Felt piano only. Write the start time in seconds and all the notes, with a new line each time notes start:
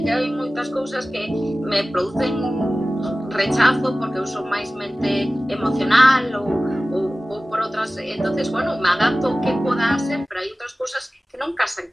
Already playing: E3 A3 D4 F#4 A4 C#5
1.28 E3 A3 C#4 D4
1.32 A4
2.14 E3 A3 C#4 D4 G#5
2.19 E4
2.43 F#5
2.58 E3 G#3 A#3 C#4 E5
2.63 F#4
3.05 E5
3.45 D3 A3 B3 C#4
3.49 F#4
4.98 D3 A3 B3 C#4
5.03 F#4
5.60 D3 A3 B3 C#4
5.64 A4
6.46 E3 A3 C#4 D4
6.50 F#4
8.17 E3 A3 D4 C#5 D5
8.22 F#4
8.61 E5
9.00 E3 A3 C#4 D4 F#5
9.04 F#4
9.29 A5
9.43 E3 G#3 A#3 C#4 A#5
9.48 F#4
9.89 G#5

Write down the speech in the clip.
que hai moitas cousas que me producen rechazo porque eu son máis mente emocional ou, ou, ou por outras... entonces bueno, me adapto o que poda ser, pero hai outras cousas que non casan